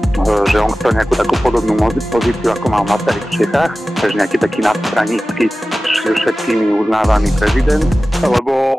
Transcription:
0.00 6.60 F3 medium
0.00 0.13 F3 medium
0.00 6.60 F4 medium
0.00 6.60 C5 medium
0.00 6.60 F5 medium
0.00 kick loud
0.00 closed hi-hat medium
0.00 riser medium
0.15 0.24 G3 medium
0.15 cross-stick medium
0.15 closed hi-hat medium
0.25 0.32 F3 medium
0.25 open hi-hat loud
0.37 cross-stick medium
0.37 closed hi-hat medium
0.47 kick loud
0.47 clap loud
0.47 closed hi-hat medium
0.59 0.68 F3 medium
0.59 cross-stick medium
0.59 closed hi-hat medium
0.69 0.79 G3 medium
0.69 open hi-hat medium
0.81 0.87 F3 medium
0.81 cross-stick medium
0.81 closed hi-hat medium
0.91 kick loud
0.91 closed hi-hat medium
1.02 cross-stick medium
1.02 closed hi-hat medium
1.13 1.23 F3 medium
1.13 clap medium
1.13 open hi-hat loud
1.24 1.33 G3 medium
1.24 cross-stick medium
1.24 closed hi-hat medium
1.35 1.41 F3 medium
1.35 kick loud
1.35 clap loud
1.35 closed hi-hat medium
1.46 cross-stick medium
1.46 closed hi-hat medium
1.57 open hi-hat medium
1.68 1.77 F3 medium
1.68 cross-stick medium
1.68 closed hi-hat medium
1.79 1.89 G3 medium
1.79 kick loud
1.79 closed hi-hat medium
1.90 1.96 F3 medium
1.90 cross-stick medium
1.90 closed hi-hat medium
2.00 open hi-hat loud
2.12 cross-stick medium
2.12 closed hi-hat medium
2.22 2.32 F3 medium
2.22 kick loud
2.22 clap loud
2.22 closed hi-hat medium
2.34 2.43 G3 medium
2.34 cross-stick medium
2.34 closed hi-hat medium
2.44 2.51 F3 medium
2.44 open hi-hat loud
2.56 cross-stick medium
2.56 closed hi-hat medium
2.66 kick loud
2.66 closed hi-hat medium
2.78 2.87 F3 medium
2.78 cross-stick medium
2.78 closed hi-hat medium
2.88 2.98 G3 medium
2.88 clap medium
2.88 open hi-hat loud
3.00 3.06 F3 medium
3.00 cross-stick medium
3.00 closed hi-hat medium
3.10 kick loud
3.10 clap loud
3.10 closed hi-hat medium
3.21 cross-stick medium
3.21 closed hi-hat medium
3.32 3.42 F3 medium
3.32 open hi-hat medium
3.43 3.52 G3 medium
3.43 cross-stick medium
3.43 closed hi-hat medium
3.54 3.60 F3 medium
3.54 kick loud
3.54 closed hi-hat medium
3.65 cross-stick medium
3.65 closed hi-hat medium
3.76 open hi-hat loud
3.87 3.96 F3 medium
3.87 cross-stick medium
3.87 closed hi-hat medium
3.98 4.08 G3 medium
3.98 kick loud
3.98 clap loud
3.98 closed hi-hat medium
4.09 4.15 F3 medium
4.09 cross-stick loud
4.09 closed hi-hat medium
4.19 open hi-hat loud
4.31 cross-stick medium
4.31 closed hi-hat medium
4.41 4.48 F3 medium
4.41 kick loud
4.41 closed hi-hat medium
4.53 cross-stick loud
4.53 closed hi-hat medium
4.63 clap medium
4.63 open hi-hat loud
4.75 4.84 F3 medium
4.75 cross-stick loud
4.75 closed hi-hat medium
4.85 4.95 G3 medium
4.85 kick loud
4.85 clap loud
4.85 closed hi-hat medium
4.97 5.03 F3 medium
4.97 cross-stick medium
4.97 closed hi-hat medium
5.07 open hi-hat loud
5.19 cross-stick loud
5.19 closed hi-hat medium
5.29 5.36 F3 medium
5.29 kick loud
5.29 closed hi-hat medium
5.40 cross-stick loud
5.40 closed hi-hat medium
5.51 open hi-hat loud
5.62 5.71 F3 medium
5.62 cross-stick medium
5.62 closed hi-hat medium
5.73 5.79 F3 medium
5.73 kick loud
5.73 clap loud
5.73 closed hi-hat medium
5.84 cross-stick loud
5.84 closed hi-hat medium
5.95 open hi-hat loud
6.06 6.15 F3 medium
6.06 cross-stick loud
6.06 closed hi-hat medium
6.17 6.23 F3 medium
6.17 kick loud
6.17 closed hi-hat medium
6.28 cross-stick medium
6.28 closed hi-hat medium
6.38 6.45 F3 medium
6.38 clap medium
6.38 open hi-hat loud
6.50 cross-stick loud
6.50 closed hi-hat medium
7.04 7.14 F3 medium
7.04 kick loud
7.04 closed hi-hat medium
7.04 crash loud
7.04 ride medium
7.04 impact medium
7.04 shaker soft
7.16 7.25 G3 medium
7.16 cross-stick medium
7.16 closed hi-hat medium
7.26 7.35 F1 loud
7.26 7.33 F3 medium
7.26 open hi-hat loud
7.26 ride medium
7.26 shaker medium
7.38 cross-stick medium
7.38 closed hi-hat medium
7.38 shaker soft
7.48 kick loud
7.48 clap loud
7.48 closed hi-hat medium
7.48 ride medium
7.48 shaker soft
7.59 7.68 F1 loud
7.59 7.68 F3 medium
7.59 cross-stick medium
7.59 closed hi-hat medium
7.70 7.80 G3 medium
7.70 open hi-hat loud
7.70 ride medium
7.70 shaker medium
7.81 7.90 F1 medium
7.81 7.87 F3 medium
7.81 cross-stick medium
7.81 closed hi-hat medium
7.81 shaker soft
7.92 8.01 F1 medium
7.92 kick loud
7.92 closed hi-hat medium
7.92 ride medium
7.92 shaker soft
8.03 cross-stick medium
8.03 closed hi-hat medium
8.14 8.24 F3 medium
8.14 clap medium
8.14 open hi-hat loud
8.14 ride medium
8.14 shaker medium
8.25 8.34 G3 medium
8.25 cross-stick medium
8.25 closed hi-hat medium
8.25 shaker soft

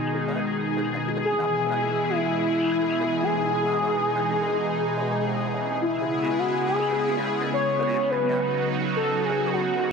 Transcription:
0.00 5.78 B2 medium
0.00 1.22 D#3 medium
0.00 1.21 G#3 medium
0.00 1.22 D#4 medium
0.00 5.78 G#4 medium
1.24 5.78 E3 medium
1.24 5.78 G#3 medium
1.24 3.51 E4 medium
1.24 2.11 G#4 loud
2.10 3.25 E4 loud
3.24 5.24 G#4 loud
3.53 5.79 D#4 medium
5.81 9.91 C#3 medium
5.81 8.08 G#3 medium
5.81 9.91 B3 medium
5.81 8.08 E4 medium
5.81 6.40 E4 medium
5.81 8.08 G#4 medium
6.39 6.66 F#4 loud
6.67 7.20 G#4 loud
7.53 8.12 C#5 loud
8.10 9.91 F#3 medium
8.10 9.91 D#4 medium
8.10 9.91 F#4 medium
8.10 8.67 B4 loud
8.96 9.26 A4 loud
9.24 9.54 G#4 loud
9.53 9.91 F#4 loud

